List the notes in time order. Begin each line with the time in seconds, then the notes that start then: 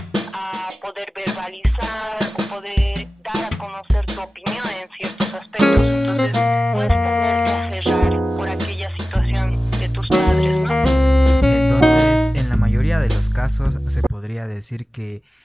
0.14 snare
0.53 snare
0.69 hi-hat pedal
1.27 snare
1.65 kick
1.81 snare, hi-hat pedal
2.20 snare
2.38 snare
2.77 kick
2.95 hi-hat pedal, high tom
3.34 snare
3.51 floor tom
3.90 kick
4.07 snare, hi-hat pedal
4.46 snare
4.64 snare
5.03 snare
5.20 snare, hi-hat pedal
5.59 F3 G#3 A#3 C#4 G#4, snare
5.77 A#2 C#4, brush sweep, kick, crash
6.18 C4
6.33 A#3, snare, hi-hat pedal
6.74 G#3
6.89 F2 A#3, brush sweep, kick
7.46 snare, hi-hat pedal
7.85 F3 B3 D#4 G#4, snare
8.02 F2, brush sweep, kick
8.59 snare, hi-hat pedal
8.99 snare
9.15 A#1, brush sweep, kick
9.72 snare, hi-hat pedal
10.09 D#3 F#3 A#3 C#4 F#4, muted upright bass stroke, snare, ride
10.27 D#2, brush sweep
10.69 A#3
10.84 C#2 C4, snare, hi-hat pedal
11.26 snare
11.42 A#1 C#4, brush sweep, kick
11.80 D#3 A#3 C#4 D#4 F#4
11.98 snare, hi-hat pedal
12.37 snare
12.53 G#1, brush sweep, kick
13.10 snare, hi-hat pedal
13.65 C#2, brush sweep, kick
14.04 F3